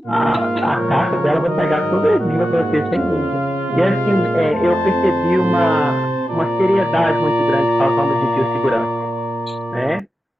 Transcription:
X:1
M:4/4
L:1/8
Q:1/4=72
K:Fphr
V:1 name="Trumpet"
f2 d2 e2 g2 | f2 f2 =a2 a2 | b8 |]
V:2 name="Trumpet"
F2 B2 B2 G2 | F4 c4 | =d8 |]
V:3 name="Euphonium"
B,2 F,2 G,2 B,2 | D2 A,2 =A, C3 | F8 |]
V:4 name="Tuba" clef=bass
B,, A,, B,, D, E, A,, B,, A,, | F,, D, C, B,, F,,2 =A,, C, | B,,8 |]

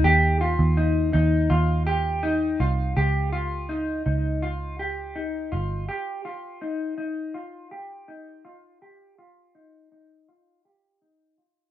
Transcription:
X:1
M:4/4
L:1/16
Q:1/4=82
K:Ebmix
V:1 name="Clean electric guitar"
G2 F2 E2 E2 F2 G2 E2 F2 | G2 F2 E2 E2 F2 G2 E2 F2 | G2 F2 E2 E2 F2 G2 E2 F2 | G2 F2 E2 E2 F2 G2 E2 F2 |]
V:2 name="Picked electric bass" clef=bass
E,,3 E,,3 E,,2 E,,6 C,,2 | D,,6 D,,8 G,,,2 | z16 | z16 |]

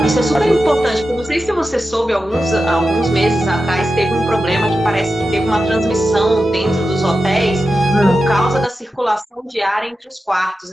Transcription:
X:1
M:3/4
L:1/16
Q:1/4=83
K:E
V:1 name="Violin"
f8 z4 | e3 g f g f2 g4 | a =g f4 e2 B4 | f6 g2 ^a g f g |]
V:2 name="Harp"
[=D,,A,EA=c]12 | E,,2 E2 B,,2 G,2 F2 E2 | A,,,2 E2 E,,2 =G,2 A2 E2 | F,,,2 F2 C,,2 G,2 ^A2 F2 |]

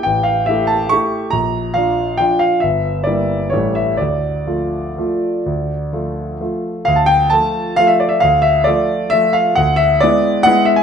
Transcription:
X:1
M:3/4
L:1/16
Q:1/4=134
K:Dm
V:1 name="Grand piano"
g2 f2 e2 a2 ^c'4 | b4 f4 g2 f2 | e4 d4 ^c2 e2 | d12- |
d8- d2 z2 | f a g2 a4 f e d e | f2 e2 d4 e2 f2 | ^f2 e2 d4 f2 e ^g |]
V:2 name="Grand piano"
A,,,4 [A,EG]4 [A,EG]4 | B,,,4 [F,DF]4 [F,DF]4 | G,,,4 [G,B,E]4 [A,,,G,A,E]4 | D,,4 [F,A,F]4 [F,A,F]4 |
D,,4 [F,A,F]4 [F,A,F]4 | D,,4 [F,A,F]4 [F,A,F]4 | D,,4 [F,A,F]4 [F,A,F]4 | D,,4 [^G,=B,E]4 [G,B,E]4 |]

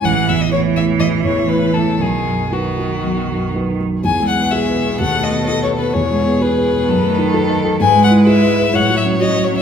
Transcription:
X:1
M:4/4
L:1/16
Q:1/4=126
K:E
V:1 name="Violin"
f2 e d c2 e2 d2 c2 B2 A2 | G4 F8 z4 | g2 f2 e4 f2 d2 (3d2 c2 B2 | c4 B8- B2 z2 |
g2 f2 e4 f2 e2 d2 c e |]
V:2 name="Violin"
z16 | z16 | G8 A8 | G8 A8 |
B8 c8 |]
V:3 name="Grand piano"
A,,,2 E,,2 [A,Ec]2 A,2 A,,,2 E,,2 [A,Ec]2 A,2 | B,,,2 F,,2 [F,DB]2 F,2 B,,,2 F,,2 [F,DB]2 F,2 | (3E,,2 G,2 B,2 (3G2 B2 B,2 (3D,,2 A,2 B,2 (3A2 B2 B,2 | (3E,,2 G,2 B,2 (3G2 B2 B,2 (3F,,2 A,2 D2 (3A2 d2 A2 |
(3G,,2 G,2 E2 (3G2 e2 B2 (3A,,2 F,2 C2 (3F2 c2 C2 |]
V:4 name="Cello" clef=bass
E,4 E,12 | D,4 D,8- D,2 z2 | B,,16- | B,,8 D,8 |
G,8 F,8 |]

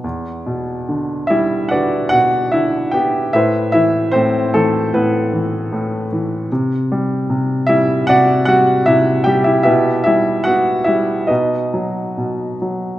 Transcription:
X:1
M:4/4
L:1/16
Q:1/4=75
K:Em
V:1 name="Grand piano"
z6 [Ee]2 [FBdf]2 [Ff]2 [Ee]2 [Gg]2 | [EBce]2 [Ee]2 [Cc]2 [A,A]2 [B,EB]6 z2 | z6 [Ee]2 [Fdf]2 [Ff]2 [Ee]2 [Gg] [Ee] | [EGBe]2 [Ee]2 [Ff]2 [Ee]2 [^DFB^d]6 z2 |]
V:2 name="Grand piano" clef=bass
E,,2 B,,2 D,2 G,2 D,2 B,,2 D,2 B,2 | A,,2 E,2 A,,2 E,2 A,,2 E,2 A,,2 E,2 | C,2 G,2 C,2 G,2 C,2 G,2 C,2 G,2 | B,,2 G,2 B,2 G,2 B,,2 F,2 B,,2 F,2 |]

